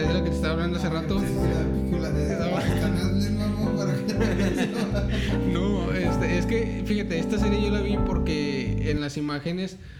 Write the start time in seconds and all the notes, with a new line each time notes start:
0.01 D2 G3 C4
0.06 E4 B4
1.14 G3 C4
1.18 E4 G4
1.36 C2 G3 C4
1.40 E4 A4
1.54 E4 A4
1.93 G4 C5
2.12 D2 A4 D5
2.30 B4 E5
2.52 D5 G5
2.64 G1 G3 C4 F4
2.70 A4
3.03 G1
3.61 G3 C4
3.65 F4 B4
4.14 A1 G3 C4
4.18 F4 A4
4.91 B1
5.27 A#1 G#3 C4
5.31 D4 A#4
6.02 A1 G3 B3
6.06 C#4 A4
7.14 G3 B3
7.19 C#4 A4
7.37 B1 G3 B3
7.41 C#4 A4
7.91 G3 B3 C#4
7.97 A4
8.13 C#2
8.66 G#1